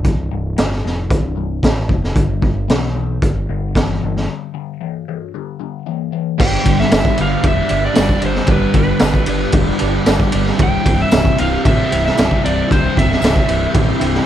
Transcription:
0.04 picked electric bass C1, overdriven electric guitar C2 G2, kick, closed hi-hat
0.31 picked electric bass C1, overdriven electric guitar C2 G2
0.57 picked electric bass G1, overdriven electric guitar C2 A2, snare, closed hi-hat
0.73 snare
0.84 picked electric bass F1, overdriven electric guitar C2 A2, snare
1.09 picked electric bass C1, overdriven electric guitar C2 G2, kick, closed hi-hat
1.36 overdriven electric guitar C2 G2
1.63 picked electric bass A1, overdriven electric guitar C2 A2, kick, snare, closed hi-hat
1.89 picked electric bass F1, overdriven electric guitar C2 A2, kick
2.04 snare
2.16 picked electric bass G1, overdriven electric guitar G2 D3, kick, closed hi-hat
2.42 picked electric bass G1, overdriven electric guitar G2 D3, kick
2.68 picked electric bass B1, overdriven electric guitar G2 E3, snare, closed hi-hat
2.95 overdriven electric guitar G2 E3
3.22 picked electric bass G1, overdriven electric guitar G2 D3, kick, closed hi-hat
3.49 picked electric bass G1, overdriven electric guitar G2 D3
3.75 picked electric bass G1, overdriven electric guitar G2 E3, kick, snare, closed hi-hat
4.01 picked electric bass G1, overdriven electric guitar G2 E3
4.17 snare
4.28 overdriven electric guitar G2 D3
4.54 overdriven electric guitar G2 D3
4.81 overdriven electric guitar G2 E3
5.08 overdriven electric guitar G2 E3
5.34 overdriven electric guitar G2 D3
5.60 overdriven electric guitar G2 D3
5.86 overdriven electric guitar G2 E3
6.12 overdriven electric guitar G2 E3
6.38 picked electric bass G1, overdriven electric guitar G2 D3 G3, reed electric piano D4 G4 B4 D5, tonewheel organ D4 G4 B4, electric slide guitar G5, kick, crash
6.65 picked electric bass G1, overdriven electric guitar G2 D3 G3, reed electric piano D4 G4 B4 D5, kick, ride
6.80 electric slide guitar E5, snare
6.91 picked electric bass G1, overdriven electric guitar G2 D3 G3, reed electric piano D4 G4 B4 D5, snare, ride, tambourine
7.05 kick
7.16 picked electric bass G1, overdriven electric guitar G2 D3 G3, reed electric piano D4 G4 B4 D5, ride
7.22 electric slide guitar F5
7.42 picked electric bass F1, overdriven electric guitar G2 D3 G3, reed electric piano D4 G4 B4 D5, kick, ride
7.47 electric slide guitar E5
7.69 picked electric bass G1, overdriven electric guitar G2 D3 G3, reed electric piano D4 G4 B4 D5, ride
7.86 electric slide guitar D5
7.93 overdriven electric guitar G2, distorted electric guitar D3 G3, reed electric piano D4 G4 B4 F5, snare, ride, tambourine
7.97 picked electric bass G1, overdriven electric guitar D3 G3
8.09 kick
8.21 picked electric bass G1, overdriven electric guitar G2 D3 G3, reed electric piano D4 G4 B4 E5, ride
8.26 electric slide guitar C5
8.35 snare
8.47 picked electric bass G1, overdriven electric guitar G2 D3 G3, reed electric piano D4 G4 B4 D5, kick, ride
8.52 electric slide guitar B4
8.73 picked electric bass G1, overdriven electric guitar G2 D3 G3, reed electric piano D4 G4 B4 D5, electric slide guitar B4, kick, ride
8.99 picked electric bass G1, overdriven electric guitar G2 D3 G3, reed electric piano D4 G4 B4 D5, snare, ride, tambourine
9.14 kick
9.26 picked electric bass G1, overdriven electric guitar G2 D3 G3, reed electric piano D4 G4 B4 D5, ride
9.52 picked electric bass F1, overdriven electric guitar G2 D3 G3, reed electric piano D4 G4 B4 D5, kick, ride
9.79 picked electric bass G1, overdriven electric guitar G2 D3 G3, reed electric piano D4 G4 B4 D5, ride
10.06 picked electric bass G1, overdriven electric guitar G2 D3 G3, reed electric piano D4 G4 B4 D5, snare, ride, tambourine
10.20 kick
10.32 picked electric bass G1, overdriven electric guitar G2 D3 G3, reed electric piano D4 G4 B4 D5, ride
10.47 snare
10.57 picked electric bass C1, overdriven electric guitar C2 G2 C3, reed electric piano E4 G4 C5 E5, tonewheel organ E4 G4 C5, kick, ride
10.63 electric slide guitar G5
10.85 picked electric bass C1, overdriven electric guitar C2 G2 C3, reed electric piano E4 G4 C5 E5, kick, ride
11.02 electric slide guitar E5
11.11 picked electric bass C1, overdriven electric guitar C2 G2 C3, reed electric piano E4 G4 C5 E5, snare, ride, tambourine
11.25 kick
11.37 picked electric bass C1, overdriven electric guitar C2 G2 C3, reed electric piano E4 G4 C5 G5, electric slide guitar F5, ride
11.63 picked electric bass A1, overdriven electric guitar C2 G2 C3, reed electric piano E4 G4 C5 E5, electric slide guitar E5, kick, ride
11.90 picked electric bass C1, overdriven electric guitar C2 G2 C3, reed electric piano E4 G4 C5 G5, ride
12.06 electric slide guitar E5, snare
12.16 picked electric bass C1, overdriven electric guitar C2 G2 C3, reed electric piano E4 G4 C5 D5, snare, ride, tambourine
12.31 kick
12.42 picked electric bass C1, overdriven electric guitar C2 G2 C3, reed electric piano E4 G4 C5 E5, electric slide guitar D5, ride
12.68 picked electric bass C1, overdriven electric guitar C2 G2 C3, reed electric piano E4 G4 C5 E5, kick
12.72 electric slide guitar C5, ride
12.94 picked electric bass C1, overdriven electric guitar C2 G2 C3, reed electric piano E4 G4 C5 G5, electric slide guitar E5, kick
12.99 ride
13.12 snare
13.21 picked electric bass C1, overdriven electric guitar C2 G2 C3, reed electric piano E4 G4 C5 E5, snare, ride, tambourine
13.36 kick
13.47 picked electric bass C1, overdriven electric guitar C2 G2 C3, reed electric piano E4 G4 C5 E5, ride
13.73 picked electric bass A1, overdriven electric guitar C2 G2 C3, reed electric piano E4 G4 C5 E5, kick, ride
14.00 picked electric bass C1, overdriven electric guitar C2 G2 C3, reed electric piano E4 G4 C5 G5, ride
14.14 snare

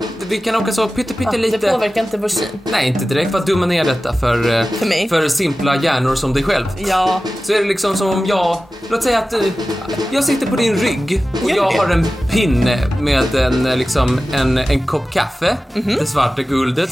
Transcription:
0.00 snare
0.19 snare
0.30 snare, hi-hat pedal
0.48 snare
0.60 high tom
0.78 snare
0.88 hi-hat pedal, high tom
1.06 snare
1.18 floor tom
1.37 floor tom
1.48 snare, hi-hat pedal
1.66 floor tom
1.78 snare
1.96 snare
2.06 hi-hat pedal
2.36 snare
2.66 snare, hi-hat pedal
2.95 high tom
3.24 hi-hat pedal, high tom
3.54 floor tom
3.83 snare, hi-hat pedal
4.13 kick
4.32 snare
4.42 snare, hi-hat pedal
4.61 snare
4.72 snare
4.90 snare
5.01 hi-hat pedal
5.19 snare
5.48 snare
5.59 hi-hat pedal, high tom
5.77 snare
6.06 snare
6.17 hi-hat pedal
6.36 snare
6.47 snare
6.65 floor tom
6.76 hi-hat pedal
7.05 snare
7.24 snare
7.35 snare, hi-hat pedal
7.53 snare
7.82 snare
7.93 hi-hat pedal, high tom
8.12 high tom
8.23 snare
8.42 snare
8.52 hi-hat pedal
8.71 snare
8.82 snare
9.00 snare
9.11 hi-hat pedal
9.40 snare
9.58 snare
9.68 snare, hi-hat pedal
9.88 snare
9.98 snare
10.28 snare, hi-hat pedal
10.46 high tom
10.57 mid tom
10.75 snare
10.86 hi-hat pedal, mid tom
11.16 kick
11.34 snare
11.44 hi-hat pedal
11.74 snare
11.93 kick
12.03 snare, hi-hat pedal
12.22 kick
12.32 high tom
12.51 kick
12.62 hi-hat pedal, high tom
12.80 kick
12.91 floor tom
13.09 kick
13.20 snare, hi-hat pedal
13.39 kick
13.51 snare
13.69 snare
13.79 snare, hi-hat pedal
13.97 kick
14.08 upright bass G1, kick, ride
14.18 snare
14.28 snare
14.37 upright bass A1, kick, hi-hat pedal, ride
14.66 upright bass B1, kick, ride

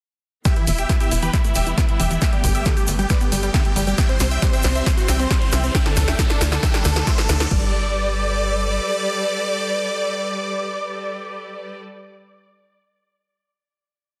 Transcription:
0.45 string section E3 G3 B3, supersaw synth G4 E5, kick, snare, closed hi-hat, riser, shaker
0.56 synth arpeggio sound E3, supersaw synth E4, closed hi-hat
0.67 analog synth bass E1, synth arpeggio sound E2, supersaw synth E4, open hi-hat, shaker
0.77 supersaw synth G4 E5, closed hi-hat, shaker
0.89 synth arpeggio sound B2, supersaw synth E4, kick, snare, closed hi-hat, shaker
1.00 synth arpeggio sound E4, supersaw synth G4 E5, closed hi-hat, shaker
1.11 analog synth bass E1, supersaw synth E4, open hi-hat, shaker
1.22 synth arpeggio sound E3, supersaw synth G4 B4, closed hi-hat, shaker
1.33 synth arpeggio sound E3, supersaw synth E4, kick, snare, closed hi-hat, shaker
1.44 synth arpeggio sound A3, supersaw synth E4, closed hi-hat, shaker
1.55 analog synth bass E1, synth arpeggio sound E3, supersaw synth G4 E5, open hi-hat, shaker
1.66 synth arpeggio sound E3, supersaw synth E4, closed hi-hat, shaker
1.77 synth arpeggio sound B2, supersaw synth E4, kick, snare, closed hi-hat, shaker
1.88 supersaw synth E4, closed hi-hat
1.99 analog synth bass E1, synth arpeggio sound E3, supersaw synth G4 E5, open hi-hat, shaker
2.10 synth arpeggio sound E3, supersaw synth E4, closed hi-hat, shaker
2.21 string section A3, supersaw synth G4 E5, kick, snare, closed hi-hat, shaker
2.33 synth arpeggio sound G3, supersaw synth G4, closed hi-hat
2.44 analog synth bass G1, synth arpeggio sound G2, supersaw synth G4, kick, open hi-hat, shaker
2.55 supersaw synth G4 E5, closed hi-hat, shaker
2.65 synth arpeggio sound D3, supersaw synth G4, kick, snare, closed hi-hat, shaker
2.77 supersaw synth G4, synth arpeggio sound G4, closed hi-hat, shaker
2.87 analog synth bass G1, open hi-hat, shaker
2.99 synth arpeggio sound G3, supersaw synth G4, closed hi-hat, shaker
3.09 synth arpeggio sound G3, supersaw synth B4 D5, kick, snare, closed hi-hat, shaker
3.21 synth arpeggio sound B3, supersaw synth G4, closed hi-hat, shaker
3.32 analog synth bass G1, synth arpeggio sound G3, supersaw synth G4, open hi-hat, shaker
3.43 synth arpeggio sound G3, supersaw synth G4, closed hi-hat, shaker
3.54 synth arpeggio sound D3, supersaw synth G4 E5, kick, snare, closed hi-hat, shaker
3.65 supersaw synth G4, closed hi-hat
3.76 analog synth bass G1, synth arpeggio sound G3, supersaw synth G4, open hi-hat, shaker
3.87 synth arpeggio sound G3, supersaw synth G4, closed hi-hat, shaker
3.98 string section E3 G3 C4, supersaw synth E5 G5, kick, snare, closed hi-hat, shaker
4.09 synth arpeggio sound C4, supersaw synth C5, closed hi-hat
4.20 analog synth bass C2, synth arpeggio sound C3, supersaw synth C5, snare, open hi-hat, shaker
4.31 supersaw synth E5 G5, closed hi-hat, shaker
4.42 synth arpeggio sound G3, supersaw synth C5, kick, snare, closed hi-hat, shaker
4.53 synth arpeggio sound C5, supersaw synth E5 G5, closed hi-hat, shaker
4.63 analog synth bass C2, supersaw synth C5, snare, open hi-hat, shaker
4.75 synth arpeggio sound C4, supersaw synth C5 E5, closed hi-hat, shaker
4.86 synth arpeggio sound C4, supersaw synth C5, kick, snare, closed hi-hat, shaker
4.97 synth arpeggio sound F#4, supersaw synth C5, closed hi-hat, shaker
5.08 analog synth bass C2, synth arpeggio sound C4, supersaw synth E5 G5, snare, open hi-hat, shaker
5.19 synth arpeggio sound C4, supersaw synth C5, closed hi-hat, shaker
5.30 synth arpeggio sound G3, supersaw synth C5, kick, snare, closed hi-hat, shaker
5.42 supersaw synth C5, closed hi-hat
5.52 analog synth bass C2, synth arpeggio sound C4, supersaw synth E5 G5, snare, open hi-hat, shaker
5.63 synth arpeggio sound C4, supersaw synth C5, closed hi-hat, shaker
5.75 string section A3 D4, supersaw synth E5 G5, kick, snare, closed hi-hat, shaker
5.86 synth arpeggio sound D3, supersaw synth A4, snare, closed hi-hat
5.96 synth arpeggio sound D2, analog synth bass D2, supersaw synth A4, kick, snare, open hi-hat, shaker
6.08 supersaw synth E5 G5, snare, closed hi-hat, shaker
6.19 synth arpeggio sound A2, supersaw synth A4, kick, snare, closed hi-hat, shaker
6.29 synth arpeggio sound D4, supersaw synth A4, snare, closed hi-hat, shaker
6.41 analog synth bass D2, snare, open hi-hat, shaker
6.52 synth arpeggio sound D3, supersaw synth A4, snare, closed hi-hat, shaker
6.63 synth arpeggio sound D3, supersaw synth E5 G5, kick, snare, closed hi-hat, shaker
6.74 synth arpeggio sound G3, supersaw synth A4, snare, closed hi-hat, shaker
6.85 analog synth bass D2, synth arpeggio sound D3, supersaw synth A4, snare, open hi-hat, shaker
6.96 synth arpeggio sound D3, supersaw synth A4, snare, closed hi-hat, shaker
7.07 synth arpeggio sound A2, supersaw synth C5 E5, kick, snare, closed hi-hat, shaker
7.18 supersaw synth A4, snare, closed hi-hat, shaker
7.29 analog synth bass D2, synth arpeggio sound D3, supersaw synth A4, snare, open hi-hat, shaker
7.40 synth arpeggio sound D3, supersaw synth A4, snare, closed hi-hat, shaker
7.51 analog synth bass G1, synth arpeggio sound G3, string section G3 G4 A4 B4 D5, supersaw synth D5, kick, crash

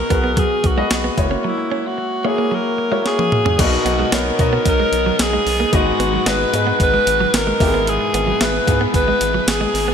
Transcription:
Already playing: grand piano B2 B3 F#4 G#4 D#5, alto saxophone A#4
0.10 analog synth bass B1, grand piano B3 F#4 G#4 B4, clean electric guitar B3, kick, closed hi-hat
0.24 clean electric guitar B3
0.37 clean electric guitar F#3, alto saxophone G#4, kick, closed hi-hat
0.64 analog synth bass B1, alto saxophone F#4, muted clean electric guitar stroke, kick, closed hi-hat
0.77 clean electric guitar G#3, grand piano B3 F#4 G#4 D#5
0.91 analog synth bass B1, snare, closed hi-hat
1.04 clean electric guitar B3
1.17 analog synth bass F#1, grand piano G#3 E4 F#4 C#5, muted clean electric guitar stroke, kick, closed hi-hat
1.24 grand piano A#3
1.31 clean electric guitar C#4
1.44 clean electric guitar F#3, alto saxophone E4
1.58 muted clean electric guitar stroke
1.72 clean electric guitar C#4
1.87 alto saxophone F#4
1.98 muted clean electric guitar stroke
2.24 grand piano A#3 E4 F#4 C#5, clean electric guitar A#3, alto saxophone G#4
2.38 clean electric guitar A#3
2.51 clean electric guitar F#3, alto saxophone A#4
2.78 muted clean electric guitar stroke
2.91 clean electric guitar G#3, grand piano A#3 E4 F#4 C#5
3.06 alto saxophone G#4, snare
3.19 clean electric guitar A#3, high tom
3.32 muted clean electric guitar stroke, mid tom
3.45 clean electric guitar C#4, floor tom
3.58 analog synth bass B1, distorted electric guitar B2 F#3 B3, grand piano B2 B3 D#4 F#4 A#4 D5, alto saxophone F#4, kick, closed hi-hat, crash
3.66 grand piano D#5
3.72 muted clean electric guitar stroke
3.85 analog synth bass B1, clean electric guitar B3, closed hi-hat
3.99 clean electric guitar G#3
4.11 analog synth bass B1, distorted electric guitar B2 F#3 B3, clean electric guitar A#3, grand piano B3 D#4 F#4 A#4 C#5, alto saxophone A#4, snare, closed hi-hat, tambourine
4.39 analog synth bass B2, grand piano B3 D#4 F#4 A#4 D#5, muted clean electric guitar stroke, kick, closed hi-hat
4.53 clean electric guitar B3
4.65 analog synth bass B1, distorted electric guitar B2 F#3 B3, alto saxophone A#4, kick, closed hi-hat
4.80 clean electric guitar G#3
4.92 analog synth bass B1, muted clean electric guitar stroke, closed hi-hat
5.06 clean electric guitar F#3
5.19 analog synth bass B1, alto saxophone G#4, snare, closed hi-hat, tambourine
5.33 clean electric guitar G#3
5.45 analog synth bass B1, distorted electric guitar F#3 B3, muted clean electric guitar stroke, open hi-hat
5.60 clean electric guitar A#3
5.72 analog synth bass G#1, distorted electric guitar G#2 D#3 G#3, grand piano G#2 B3 D#4 F#4 G#4 D#5, alto saxophone F#4, kick, closed hi-hat
5.87 muted clean electric guitar stroke
5.99 analog synth bass G#1, clean electric guitar B3, closed hi-hat
6.13 clean electric guitar F#3
6.25 analog synth bass G#1, distorted electric guitar G#2 D#3 G#3, clean electric guitar G#3, grand piano B3 D#4 F#4 G#4 D#5, alto saxophone B4, snare, closed hi-hat, tambourine
6.53 analog synth bass G#2, grand piano B3 D#4 F#4 G#4 B4, muted clean electric guitar stroke, closed hi-hat
6.67 clean electric guitar B3
6.80 analog synth bass G#1, distorted electric guitar G#2 D#3 G#3, alto saxophone B4, kick, closed hi-hat
6.94 clean electric guitar G#3
7.06 analog synth bass G#1, muted clean electric guitar stroke, closed hi-hat
7.21 clean electric guitar F#3
7.33 analog synth bass G#1, alto saxophone A#4, snare, closed hi-hat, tambourine
7.47 clean electric guitar G#3
7.59 analog synth bass G#1, distorted electric guitar E2 B2 E3, grand piano G#2 B3 E4 G4, muted clean electric guitar stroke, kick, open hi-hat
7.67 grand piano G#4
7.74 clean electric guitar B3
7.87 alto saxophone G#4, closed hi-hat
8.01 muted clean electric guitar stroke
8.14 analog synth bass G#1, clean electric guitar B3, closed hi-hat
8.27 clean electric guitar F#3
8.40 analog synth bass G#1, distorted electric guitar E2 B2 E3, clean electric guitar G#3, grand piano B3 E4 G#4, alto saxophone B4, snare, closed hi-hat, tambourine
8.67 analog synth bass G#2, grand piano B3 E4 G#4, muted clean electric guitar stroke, kick, closed hi-hat
8.81 clean electric guitar B3
8.94 analog synth bass G#1, distorted electric guitar E2 B2 E3, alto saxophone B4, kick, closed hi-hat
9.08 clean electric guitar G#3
9.21 analog synth bass G#1, muted clean electric guitar stroke, closed hi-hat
9.34 clean electric guitar F#3
9.47 analog synth bass G#1, alto saxophone G#4, snare, closed hi-hat, tambourine
9.61 clean electric guitar G#3
9.73 analog synth bass G#1, distorted electric guitar B2 E3, muted clean electric guitar stroke, open hi-hat
9.88 clean electric guitar B3

